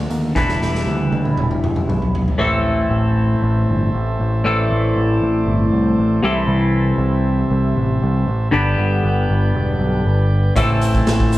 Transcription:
Already playing: D3 A3 D4 F#4 A4
0.10 D#2, closed hi-hat
0.35 E1 E3 G3 D4 E4 B4, kick, snare
0.49 snare
0.61 E1, snare
0.75 snare
0.86 D2, high tom
1.00 high tom
1.11 D2, high tom
1.25 mid tom
1.37 E1, mid tom
1.51 mid tom
1.62 E1, mid tom
1.76 mid tom
1.88 B1, mid tom
2.02 floor tom
2.15 floor tom
2.28 floor tom
2.38 A1 A2 E3 A3 C4 E4 A4 C5 E5
2.90 A1
3.42 A1
3.69 G1
3.94 A1
4.20 A1
4.44 A1 A2 E3 A3 C4 E4 A4 D5
4.71 A1
4.96 A1
5.22 A1
5.46 G1
5.72 C2
5.98 A1
6.23 C2 C3 E3 G3 C4 E4 A4 E5
6.48 C2
6.98 C2
7.50 C2
7.76 A1
8.03 C2
8.28 A1
8.51 G1 G2 D3 G3 B3 D4 G4 B4 D5 G5
8.78 G1
9.03 G1
9.29 G1
9.55 E1
9.80 B1
10.06 G1
10.55 A1 A2 E3 A3 C4 E4 A4 C5 E5 A5, kick, closed hi-hat, shaker
10.81 closed hi-hat, shaker
10.95 kick, shaker
11.07 A1, snare, closed hi-hat, shaker
11.20 kick
11.32 closed hi-hat, shaker

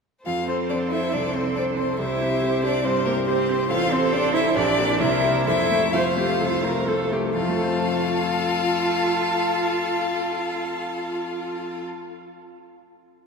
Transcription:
0.25 F2 F4 A4 C5 F5
0.47 C4 A4 C5
0.69 C4 D4 A4 C5 D5
0.90 C4 E4 A4 C5 E5
1.12 C2 D4 D5
1.34 C4 A4 C5
1.55 C4 D4 A4 C5 D5
1.76 C4 A4 C5
1.98 C2 E4 G4 C5 E5
2.21 C4 G4 C5
2.42 C4 G4 C5
2.63 C4 D4 G4 C5 D5
2.83 G2 C4 G4 C5
3.05 A#3 C4 G4 A#4 C5
3.26 C4 G4 C5
3.48 C4 G4 C5
3.69 A1 F4 A4 C5 F5
3.91 C4 A4 C5
4.12 C4 D4 A4 C5 D5
4.34 C4 E4 A4 C5 E5
4.55 A#1 D4 G4 D5
4.78 A#3 G4 D5
5.00 C2 E4 A#4 C5 E5
5.23 A#3 G4 C5
5.46 F2 E4 A4 C5 E5
5.71 A3 A4 C5
5.93 A3 F4 A4 C5 F5
6.16 A3 G4 A4 C5
6.40 C2 A4
6.63 A3 A4 A#4 C5
6.87 A3 A4 C5
7.11 A3 G4 A4 C5
7.35 F2 F4 A4 F5
7.42 F3
7.49 A3
7.56 A4
7.63 C5
7.70 A5

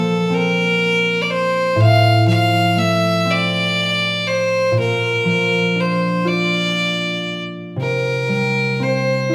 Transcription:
Already playing: A#2 F3 A#3 A4
0.30 C4
0.34 A#4
1.22 D5
1.30 C5
1.76 A2
1.80 F5
2.27 F3 F5
2.77 A3 E5
3.25 C4
3.30 D5
4.27 C5
4.72 A#2
4.79 A#4
5.25 F3
5.76 D4
5.80 C5
6.25 F4 D5
7.76 C3
7.81 A#4
8.29 G3
8.80 C4 C5
9.29 E4

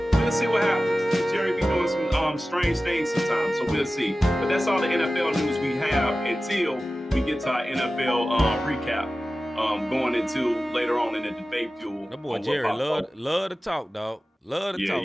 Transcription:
Already playing: F3 G#3 C4 F4 A#4
0.12 D#2 A#2 D#3 F#3 A#3 C#4 D#4 F#4 A#4, kick, closed hi-hat
0.62 F#3 C#4 D#4 A#4, closed hi-hat
0.86 A#3 C#4 F#4
1.10 D#3 A#3 C#4 F#4, snare, closed hi-hat
1.35 A#3 C#4 F#4
1.60 C#2 D#3 F#3 A#3 C#4 D#4 F#4 A#4 C5, closed hi-hat
2.12 kick, closed hi-hat
2.36 A#3 C#4 F#4
2.62 A#1 D#3 A#3 C#4 F#4 A#4, kick, closed hi-hat
2.88 A#3 C#4 F#4
3.14 D#3 A#3 C#4 F#4, snare, closed hi-hat
3.67 D#2 D#3 A#3 C#4 F#4, closed hi-hat
3.71 G#4
4.21 F2 C3 F3 G#3 C4 F4 C5, kick, closed hi-hat
4.77 G#3 C4 F4 C5, closed hi-hat
5.04 F3 G#3 C4 F4
5.33 F2 C3 F3 G#3 C4 F4, snare, closed hi-hat
5.61 F3 G#3 C4 F4
5.90 C#2 F3 G#3 C4 F4 G#4, closed hi-hat
6.51 closed hi-hat
6.79 F3 G#3 C4 F4
7.11 C2 F3 G#3 C4 F4 C#5, kick, closed hi-hat
7.42 F3 G#3 C4 F4 D#5
7.74 F2 C3 F3 G#3 C4 F4 F5, snare
8.08 G#5
8.34 D#3
8.39 D#2 A#3 C#4 D#4, kick, crash
8.44 F#4
8.48 C#4
8.54 F#4

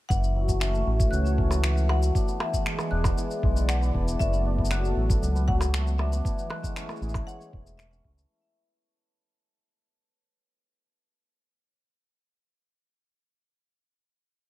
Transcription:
0.09 F#1 E3 F#5, kick, shaker
0.24 shaker
0.36 F#3 F#4
0.42 A3
0.48 A3, kick, shaker
0.60 C#4 E5, finger snap, shaker
0.73 A3, shaker
0.86 A1 E3
1.00 C#5, kick, shaker
1.11 C#2 F#3 F#6, shaker
1.25 A3, shaker
1.38 C#4, kick
1.51 A3, percussion blips, shaker
1.63 E3, finger snap, shaker
1.77 shaker
1.89 F#3 F#5, percussion blips
2.02 A3, shaker
2.15 D4, kick, shaker
2.28 B3 G#4, shaker
2.40 E3 E5, percussion blips
2.53 D5, kick, shaker
2.66 G#3, finger snap
2.79 B3, percussion blips, shaker
2.91 E1 D4 F#6
3.04 B3, kick, percussion blips, shaker
3.17 E3, shaker
3.31 shaker
3.43 B1 G#3, kick
3.56 B3, shaker
3.69 D4 F#5, finger snap, shaker
3.81 B3, shaker
3.94 E1 E3, kick
4.08 shaker
4.19 F#1 F#3 A3 E5, kick, shaker
4.33 B3, shaker
4.45 D4
4.57 B3 A4, kick
4.65 shaker
4.71 F#3 F#6, finger snap, shaker
4.85 shaker
4.96 A1 A3
5.10 B3, kick, shaker
5.22 C#2 D4, shaker
5.35 B3, shaker
5.48 F#3 F#5, kick
5.61 percussion blips, shaker
5.73 A3, finger snap, shaker
5.86 B3, shaker
5.98 D4 E5, percussion blips
6.12 B3, shaker
6.25 E3, kick, shaker
6.39 shaker
6.50 G#3 F#6, percussion blips
6.60 A3 G#4, kick
6.64 shaker
6.75 C#4, finger snap, shaker
6.88 A3, percussion blips, shaker
6.96 shaker
7.01 A1 E3 C#5, shaker
7.09 shaker
7.14 kick, percussion blips, shaker
7.26 G#3 F#5, shaker
7.40 A3, shaker
7.52 E1 E3, kick
7.65 G#4, shaker
7.78 A3 E5, finger snap, shaker
7.91 C#4, shaker
8.04 C#2 E3, kick
8.17 E4, shaker

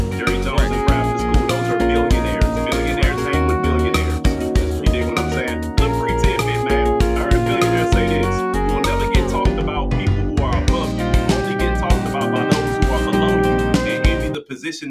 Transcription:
Already playing: F#1 A#3 C#4 F#4 A#4
0.11 C#4 F#4 A#4, closed hi-hat
0.27 F#1 C#4 F#4 A#4, cross-stick, closed hi-hat
0.42 closed hi-hat
0.58 F#1 G#4, muted clean electric guitar stroke, kick, closed hi-hat
0.73 C#4 F#4 A#4, closed hi-hat
0.88 A#1 A#2 A#3 C#4 F4 G#4 A#4, kick, closed hi-hat
1.04 closed hi-hat
1.19 A#1 C#4 G#4 A#4, closed hi-hat
1.34 C#4 G#4 A#4, kick, closed hi-hat
1.49 A#1 F4, muted clean electric guitar stroke, cross-stick, closed hi-hat
1.65 muted clean electric guitar stroke, closed hi-hat
1.80 A#1 A#3 C#4 F4 G#4 A#4, closed hi-hat
1.95 A#3 C#4 F4 A#4, muted clean electric guitar stroke, closed hi-hat
2.10 A#1 C#4 D#4 G#4 A#4, kick, closed hi-hat
2.26 muted clean electric guitar stroke, closed hi-hat
2.41 A#1, muted clean electric guitar stroke, kick, closed hi-hat
2.56 C#4 G#4 A#4, closed hi-hat
2.72 A#1 C#4 F4 G#4 A#4, cross-stick, closed hi-hat
2.87 muted clean electric guitar stroke, closed hi-hat
3.02 A#1 F#4, muted clean electric guitar stroke, kick, closed hi-hat
3.18 C#4 G#4 A#4, closed hi-hat
3.33 D#2 D#3 A#3 C#4 D#4 F#4 A#4, closed hi-hat
3.49 closed hi-hat
3.64 D#2 C#4 F#4 A#4, closed hi-hat
3.79 C#4 F#4 A#4, closed hi-hat
3.94 D#2, muted clean electric guitar stroke, cross-stick, closed hi-hat
4.10 muted clean electric guitar stroke, closed hi-hat
4.25 D#2 A#3 C#4 D#4 F#4 A#4, kick, closed hi-hat
4.40 A#3 C#4 D#4 F#4, muted clean electric guitar stroke, closed hi-hat
4.55 D#2 C#4 F#4 A#4, kick, closed hi-hat
4.71 muted clean electric guitar stroke, closed hi-hat
4.86 D#2 D#5, muted clean electric guitar stroke, kick, closed hi-hat
5.01 C#4 F#4 A#4, closed hi-hat
5.17 D#2 F#5, muted clean electric guitar stroke, cross-stick, closed hi-hat
5.32 C#4 F#4 A#4, closed hi-hat
5.47 D#2 A#5, muted clean electric guitar stroke, closed hi-hat
5.63 muted clean electric guitar stroke, closed hi-hat
5.78 A#1 A#2 A#3 C#4 F4 G#4 A#4, kick, closed hi-hat
5.93 closed hi-hat
6.08 A#1 C#4 G#4 A#4, closed hi-hat
6.24 C#4 G#4 A#4, kick, closed hi-hat
6.39 A#1 G#4, cross-stick, closed hi-hat
6.54 muted clean electric guitar stroke, closed hi-hat
6.70 A#1 A#3 C#4 F4 G#4 A#4, closed hi-hat
6.85 A#3 C#4 F4 G#4, muted clean electric guitar stroke, closed hi-hat
7.00 A#1 C#4 F4 G#4 A#4, kick, closed hi-hat
7.16 muted clean electric guitar stroke, closed hi-hat
7.31 A#1, muted clean electric guitar stroke, kick, closed hi-hat
7.46 C#4 G#4 A#4, closed hi-hat
7.61 A#1 C#4 G#4 A#4, cross-stick, closed hi-hat
7.77 muted clean electric guitar stroke, closed hi-hat
7.92 F#1 F#3 A#3 C#4 A#4, muted clean electric guitar stroke, kick, closed hi-hat
8.07 C#4 F#4 A#4, closed hi-hat
8.23 C#4 F#4 A#4, closed hi-hat
8.38 closed hi-hat
8.53 F#1 C#4 F#4 G#4 A#4, closed hi-hat
8.69 C#4 F#4 A#4, closed hi-hat
8.84 F#1 A#4, muted clean electric guitar stroke, cross-stick, closed hi-hat
8.99 muted clean electric guitar stroke, closed hi-hat
9.14 F#1 A#3 C#4 F#4 A#4 C5, kick, closed hi-hat
9.30 A#3 C#4 F#4 A#4, muted clean electric guitar stroke, closed hi-hat
9.45 G1 G2 B3 D4 F4 G4 B4, kick, high tom
9.61 muted clean electric guitar stroke, high tom
9.76 G1, muted clean electric guitar stroke
9.91 D4 F4 B4, mid tom
10.06 G1 D4 F4 B4, mid tom
10.22 muted clean electric guitar stroke
10.37 G1, muted clean electric guitar stroke, floor tom
10.52 D4 F4 B4, floor tom
10.67 A#1 A#2 C3 D#3 G3 C4 D#4 G4 C5, kick, crash
10.84 closed hi-hat
10.98 D#4 F4 G4 C5, closed hi-hat
11.14 D#4 G4 C5, kick, closed hi-hat
11.29 G4, snare
11.44 muted clean electric guitar stroke, closed hi-hat
11.59 A#1 D#4 G4 C5, closed hi-hat
11.75 muted clean electric guitar stroke, closed hi-hat
11.90 A#1 G3 C4 D#4 G4 C5 F#5, kick, closed hi-hat
12.05 muted clean electric guitar stroke, closed hi-hat
12.21 A#2, muted clean electric guitar stroke, closed hi-hat
12.36 D#4 G4 C5, closed hi-hat
12.51 A#1 D#4 G4 C5, snare
12.66 muted clean electric guitar stroke, closed hi-hat
12.82 A#1, muted clean electric guitar stroke, kick, open hi-hat
12.97 D#4 G4 C5, closed hi-hat
13.12 A#1 A#2 G3 C4 D#4 G4 C5, closed hi-hat
13.28 closed hi-hat
13.43 D#4 G4 C5, closed hi-hat
13.58 D#4 G4 C5, closed hi-hat
13.74 C5, muted clean electric guitar stroke, snare
13.89 muted clean electric guitar stroke, closed hi-hat
14.04 A#1 D#4 G4 C5, kick, closed hi-hat
14.20 muted clean electric guitar stroke, closed hi-hat

